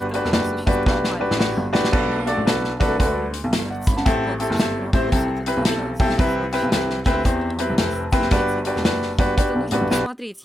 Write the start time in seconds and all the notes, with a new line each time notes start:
Already playing: G1
0.14 D4 F#4 G4 B4, closed hi-hat
0.24 E1, snare
0.32 F#1 D4 F#4 G4 B4, snare, closed hi-hat
0.67 G1 D4 F#4 G4 B4, kick, closed hi-hat
0.86 B1 D4 F#4 G4 B4, kick, snare
1.05 snare
1.20 A1 D4 F#4 G4 B4
1.31 A1, snare
1.39 D4 F#4 G4 B4, snare
1.57 G1
1.73 A#1 D4 F#4 G4 B4, snare
1.84 snare
1.92 B1 D4 F#4 A4 B4, kick, crash
2.26 D4 F#4 A4 D5, closed hi-hat
2.37 A1
2.45 B1 D4 F#4 A4 B4, snare, closed hi-hat
2.65 snare
2.80 C2 D4 F#4 A4 B4, kick, closed hi-hat
2.99 D2 D4 F#4 A4 B4, kick, closed hi-hat
3.34 closed hi-hat
3.44 B1
3.53 G1, snare, closed hi-hat
3.70 D5 F#5
3.87 G#1 B5, kick, closed hi-hat
3.97 F#5 A5, snare
4.06 A1 C4 E4 G4 A4, kick, closed hi-hat
4.40 C4 E4 G4 A4, closed hi-hat
4.50 F#1, snare
4.59 G1 C4 E4 G4 A4, snare, closed hi-hat
4.93 A1 C4 E4 G4 C5, kick, closed hi-hat
5.12 C2 C4 E4 G4 A4, kick, closed hi-hat
5.46 C4 E4 G4 B4, closed hi-hat
5.57 B1
5.65 C4 E4 G4 A4, snare, closed hi-hat
6.00 B1 C4 E4 G4 A4, kick, open hi-hat
6.10 snare
6.18 C2 C4 E4 G4 B4, kick, closed hi-hat
6.53 C4 E4 G4 B4, closed hi-hat
6.62 B1
6.72 C2 C4 E4 G4 B4, snare, closed hi-hat
6.90 snare
7.06 D2 C4 E4 G4 B4, kick, closed hi-hat
7.25 E2 C4 E4 G4 C5, kick, closed hi-hat
7.59 C4 E4 G4 B4, closed hi-hat
7.70 C2
7.78 F1 C4 E4 G4 B4, snare, closed hi-hat
8.12 F#1 C4 E4 G4 B4, kick, closed hi-hat
8.22 snare
8.31 G1 D4 F#4 G4 B4, kick, closed hi-hat
8.65 D4 F#4 G4 B4, closed hi-hat
8.75 E1, snare
8.84 F#1 D4 F#4 G4 B4, snare, closed hi-hat
9.02 snare
9.18 G1 D4 F#4 G4 B4, kick, closed hi-hat
9.37 D4 F#4 G4 B4, kick, closed hi-hat
9.55 B1
9.71 A1 D4 F#4 G4 B4, closed hi-hat
9.81 G1
9.90 B1 D4 F#4 G4 B4, snare